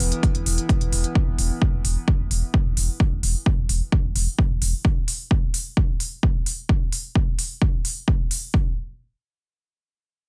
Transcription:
Already playing: E3 B3 G5
0.00 E1, open hi-hat
0.12 closed hi-hat
0.23 kick, closed hi-hat
0.35 E1, closed hi-hat
0.46 E1, open hi-hat
0.58 closed hi-hat
0.69 kick, closed hi-hat
0.81 E1, closed hi-hat
0.92 E1, open hi-hat
1.04 closed hi-hat
1.15 kick
1.27 E1
1.39 E1, open hi-hat
1.62 kick
1.73 E1
1.85 E1, open hi-hat
2.08 kick
2.19 E1
2.31 E1, open hi-hat
2.54 kick
2.66 E1
2.77 E1, open hi-hat
3.00 kick
3.12 E1
3.23 E1, open hi-hat
3.46 kick
3.58 E1
3.69 E1, open hi-hat
3.92 kick
4.04 E1
4.16 E1, open hi-hat
4.39 kick
4.50 E1
4.62 E1, open hi-hat
4.85 kick
5.08 open hi-hat
5.31 kick
5.54 open hi-hat
5.77 kick
6.00 open hi-hat
6.23 kick
6.46 open hi-hat
6.69 kick
6.92 open hi-hat
7.15 kick
7.39 open hi-hat
7.62 kick
7.85 open hi-hat
8.08 kick
8.31 open hi-hat
8.54 kick

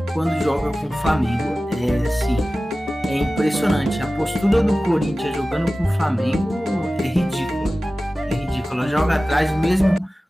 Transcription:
Already playing: F2 C4 C5 C6
0.08 G5, high bongo, high conga, high timbale, maracas
0.24 D#4 D#5 F5 D#6, high conga, maracas
0.41 high bongo, high conga, high timbale, maracas
0.57 A#1 G#3 G#4 G#5, high bongo, high conga, maracas
0.73 G#5, high bongo, high conga, high timbale, maracas
0.90 D3 D4 D5 A#5, high bongo, high conga, maracas
1.06 D#2 G#3 G#4 G#5, high bongo, low bongo, high conga, high timbale, low timbale, maracas
1.22 G5, high conga, maracas
1.39 D3 D4 D5, high bongo, high conga, high timbale, maracas
1.55 G3 G4 G5, high conga, maracas
1.72 high bongo, high conga, high timbale, maracas
1.88 A#1 D3 D4 D5, high bongo, high conga, maracas
2.04 A#3 A#4 D#5 A#5, high bongo, high conga, high timbale, maracas
2.21 G3 G4 F5 G5, high bongo, high conga, high timbale, maracas
2.38 D2 G5, high bongo, low bongo, high conga, low timbale, maracas
2.54 A3 A4 G#5 A5, high conga, high timbale, maracas
2.71 F#5, high bongo, high conga, high timbale, maracas
2.87 D4 D5 D6, high bongo, high conga, maracas
3.04 high conga, high timbale, maracas
3.20 D2 A3 A4 A5, high bongo, high conga, high timbale, maracas
3.37 low bongo, high conga, low timbale, maracas
3.53 D3 D4 D5, high conga, low timbale, maracas
3.69 G1 A3 A4 A5, low bongo, high conga, low timbale, maracas
3.86 F5, low bongo, high conga, low timbale, maracas
4.02 D3 D4 D5, high bongo, high conga, high timbale, maracas
4.19 F3 F4 F5, high conga, maracas
4.35 high bongo, high conga, high timbale, claves, maracas
4.51 D2 D3 D4 D5 G5, high bongo, high conga, maracas
4.68 G3 G4 G5 A#5, high bongo, high conga, high timbale, maracas
4.85 F3 F4 F5, high bongo, high conga, high timbale, claves, maracas
5.01 C2, high bongo, low bongo, high conga, low timbale, maracas
5.17 G3 G4 G5 G#5, high timbale, maracas
5.34 G5, high bongo, high conga, high timbale, claves, maracas
5.51 C4 C5 E5 C6, high conga, maracas
5.67 high bongo, high conga, high timbale, claves, maracas
5.83 G2 G3 G4 G5, high bongo, high conga, maracas
6.00 high bongo, high conga, high timbale, maracas
6.17 C3 C4 C5, high bongo, high conga, maracas
6.33 F2 G3 G4 G5, high bongo, low bongo, high conga, high timbale, low timbale, claves, maracas
6.50 F5, high conga, maracas
6.66 C3 C4 C5, high bongo, high conga, high timbale, maracas
6.83 D#3 D#4 D#5, high conga, maracas
6.99 high bongo, high conga, high timbale, claves, maracas
7.16 C2 C3 C4 C5 G5, high bongo, high conga, maracas
7.32 F3 F4 F5 A#5, high bongo, high conga, high timbale, maracas
7.49 D#3 D#4 D#5, high bongo, high conga, high timbale, claves, maracas
7.65 G1, high bongo, low bongo, high conga, low timbale, maracas
7.82 G3 G4 G5 G#5, high timbale, maracas
7.98 G5, high bongo, high conga, high timbale, claves, maracas
8.15 D4 D5 F5 D6, high conga, maracas
8.23 D#5
8.30 F5, high bongo, high conga, high timbale, claves, maracas
8.47 D2 G3 G4 G5, high bongo, high conga, maracas
8.64 high bongo, high conga, high timbale, maracas
8.81 D3 D4 D5, high bongo, high conga, maracas
8.97 C2 G3 G4 G5, high bongo, low bongo, high conga, high timbale, claves, maracas
9.14 G5, high conga, maracas
9.30 D#3 D#4 D#5, high bongo, high conga, high timbale, maracas
9.47 G3 G4 G5, high conga, maracas
9.63 high bongo, high conga, high timbale, claves, maracas
9.80 D#2 D#3 D#4 D5 D#5, high bongo, high conga, maracas

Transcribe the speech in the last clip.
quando joga com o Flamengo. É assim, é impressionante. A postura do Corinthians jogando com o Flamengo é ridícula. É ridícula. Joga atrás, mesmo